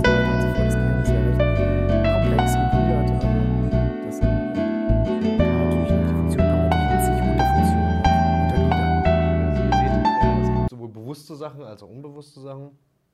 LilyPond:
<<
  \new Staff \with { instrumentName = "Grand piano" } { \time 4/4 \key e \minor \tempo 4 = 90 b'4. r8 d''4 e''8 fis''8~ | fis''4. r2 r8 | d''4. e''8 fis''4 g''4 | g''4 fis''8 e''4 g''8 a''8. r16 | }
  \new Staff \with { instrumentName = "Nylon-string guitar" } { \time 4/4 \key e \minor <a b d' fis'>8. <a b d' a'>8. <a b d' fis'>8. <a b d' fis'>8 <a b d' e'>16 r16 <a b d' fis'>8. | <a b d' fis'>8. <a b d' a'>8. <a b d' fis'>8. <a b d' fis'>8 <a b d' e'>8. <a b d' fis'>16 <a b d' a'>16 | <g a d' fis'>8. <g a d' g'>8. <g a d' fis'>8. <g a d' fis'>8 <g a d' e'>16 r16 <fis g a d'>8. | <fis g a d'>8. <g a d' g'>8. <g a d' fis'>8. <g a d' fis'>8 <g a d' e'>16 r16 <a b d' fis'>8. | }
  \new Staff \with { instrumentName = "Fretless electric bass" } { \clef bass \time 4/4 \key e \minor b,,8. b,,8. b,,8. fis,,4 b,,8. | b,,8. b,,8. b,,16 r8 a,,16 r8. a,,16 r8 | e,8. e,8. e,8. b,,4 e,8. | e,8. e,8. e,8. b,,8. r16 b,,8. | }
>>